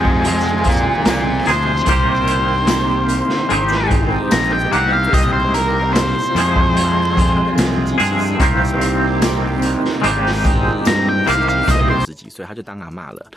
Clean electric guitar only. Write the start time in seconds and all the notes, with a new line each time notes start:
Already playing: F2 C3 F3 G#3 C4 G#4
1.47 F2 C3 F3 G#3 C4 G#4
1.87 C3 D#3 A#3 C4 G4
3.49 G#3 C4 D#4 G4
4.71 C3 D#3 A#3 C4 G4
6.35 F2 C3 F3 G#3 C4 G#4
7.98 F2 C3 F3 G#3 C4 G#4
8.39 C3 D#3 A#3 C4 G4
10.02 G#3 C4 D#4 G4
11.26 C3 D#3 A#3 C4 G4